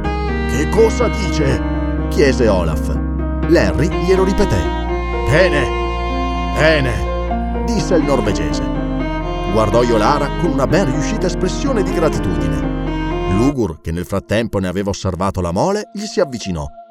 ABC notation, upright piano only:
X:1
M:4/4
L:1/8
Q:1/4=124
K:Cm
V:1 name="Upright piano" clef=bass
E, B, E, C E, E E, E | E, B, E, C E, E E, E | F, C F, F F, B F, B | F, C F, F F, c f B |
E, A, E, C E, E F, E | E, A, E, C E, E F, E | E, A, E, C E, E F, E |]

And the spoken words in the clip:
Che cosa dice? chiese Olaf. Larry glielo ripeté. Bene, bene, disse il norvegese. Guardò Yolara con una ben riuscita espressione di gratitudine. Lugur, che nel frattempo ne aveva osservato la mole, gli si avvicinò.